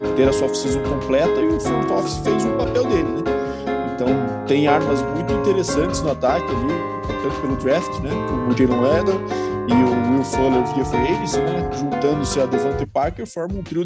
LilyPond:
<<
  \new Staff \with { instrumentName = "Nylon-string guitar" } { \time 4/4 \key f \dorian \tempo 4 = 149 << { <c' ees' aes'>8 <c' ees' aes'>4 <c' ees' aes'>4. <c' ees' aes'>4 | <c' e' fis'>4 r8 <c' e' fis'>4. <c' e' fis'>4 | <c' f' aes'>8 r8 <c' f' aes'>4 <c' f' aes'>4 r8 <des' aes' c''>8~ | <des' aes' c''>4 <des' aes' c''>8 r8 <des' g' c''>4 r8 <d' g' c''>8~ |
<d' g' c''>8 <d' g' c''>4 <d' g' c''>4. <d' g' c''>8 r8 | <ees' g' c''>4 r8 <d' fis' c''>4. <d' ges' c''>4 | <d' f' bes'>8 <d' f' bes'>4 <d' f' bes'>4. <d' f' bes'>4 | <c' f' aes'>4. <b f'>4. <b f' aes'>8 r8 | } \\ { f2 c2 | d2 a,2 | des2 aes,2 | bes2 ees2 |
aes2 ees2 | a2 aes2 | g2 d2 | d2 g2 | } >> }
  \new Staff \with { instrumentName = "Upright bass" } { \clef bass \time 4/4 \key f \dorian f,8 f,4. c,4. f,8 | d,8 d,4. a,,4. d,8 | des,8 des,4. aes,,4. c,8 | bes,,8 bes,,4. ees,4. ees,8 |
aes,,8 aes,,4. ees,4. g,,8 | a,,8 a,,4. aes,,4. aes,,8 | g,,8 g,,4. d,4. c,8 | d,8 d,4. g,,4. b,,8 | }
  \new DrumStaff \with { instrumentName = "Drums" } \drummode { \time 4/4 <hh bd ss>8 hh8 hh8 <hh bd>8 <hh bd ss>8 hh8 <hh ss>8 <hh bd>8 | <hh bd>8 hh8 <hh ss>8 <hh bd>8 <hh bd>8 <hh ss>8 hh8 <hh bd>8 | <hh bd ss>8 hh8 hh8 <hh bd>8 <hh bd ss>8 hh8 <hh ss>8 <hh bd>8 | <hh bd>8 hh8 <hh ss>8 <hh bd>8 <hh bd>8 <hh ss>8 hh8 <hh bd>8 |
<hh bd ss>8 hh8 hh8 <hh bd>8 <hh bd ss>8 hh8 <hh ss>8 <hh bd>8 | <hh bd>8 hh8 <hh ss>8 <hh bd>8 <hh bd>8 <hh ss>8 hh8 <hh bd>8 | <hh bd ss>8 hh8 hh8 <hh bd>8 <hh bd ss>8 hh8 <hh ss>8 <hh bd>8 | <hh bd>8 hh8 <hh ss>8 <hh bd>8 <hh bd>8 <hh ss>8 hh8 <hh bd>8 | }
>>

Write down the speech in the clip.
Ter a sua off-season completa completa e o front office fez o papel dele, né? Então tem armas muito interessantes no ataque ali, tanto pelo draft, né, como o Jalen Weddle e o Will Fuller via free agency, né, juntando-se a Devante Parker, formam um trio